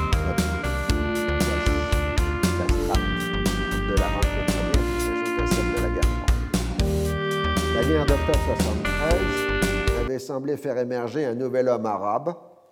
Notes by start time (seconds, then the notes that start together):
Already playing: D#3 G3 A#3 C4 G4 D5
0.13 D#2 A#3, kick, closed hi-hat
0.38 D#2, snare, closed hi-hat, tambourine
0.63 C2 D4, open hi-hat
0.89 D2 A3 D4 F4 A4, kick, closed hi-hat
1.15 closed hi-hat
1.28 D2
1.40 D2, snare, closed hi-hat, tambourine
1.66 D2 D4 F4 A4, kick, closed hi-hat
1.92 D2, kick, closed hi-hat
2.17 D2 F4, kick, closed hi-hat
2.43 F2, snare, closed hi-hat, tambourine
2.69 F1 D4 F4 A4, kick, open hi-hat
2.94 G1 F3 G3 A#3 D4 G4, kick, closed hi-hat
3.20 closed hi-hat
3.33 G1
3.46 G1 G4, snare, closed hi-hat, tambourine
3.71 G1, closed hi-hat
3.97 G1 D#4, kick, closed hi-hat
4.22 G1 D4, kick, closed hi-hat
4.48 A1, snare, closed hi-hat, tambourine
4.73 A#1 A#3 D4 F4, kick, open hi-hat
5.00 closed hi-hat
5.26 closed hi-hat
5.39 A#1
5.51 A#1, snare, closed hi-hat, tambourine
5.77 A#1, closed hi-hat
6.02 A#1, kick, closed hi-hat
6.28 A#1, kick, closed hi-hat
6.54 A#1, snare, closed hi-hat, tambourine
6.78 D#2 D#3 G3 A#3 G4 D5, kick, open hi-hat
7.05 G4, closed hi-hat
7.31 closed hi-hat
7.44 D#2
7.56 D#2, snare, closed hi-hat, tambourine
7.82 D#2, closed hi-hat
8.08 D#2 D#4, kick, closed hi-hat
8.33 D#2, kick, closed hi-hat
8.59 D#2, snare, closed hi-hat, tambourine
8.84 F1 D4, open hi-hat
9.09 G1 A#3 D4 G4 A#4, kick, closed hi-hat
9.37 closed hi-hat
9.49 G1
9.62 G1, snare, closed hi-hat, tambourine
9.87 G1 D4 G4 A#4, kick, closed hi-hat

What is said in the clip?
modernes. Donc ça, c'est la strate de la rente pétrolière qui s'ajoute à celle de la guerre froide. La guerre d'octobre 73 avait semblé faire émerger un nouvel homme arabe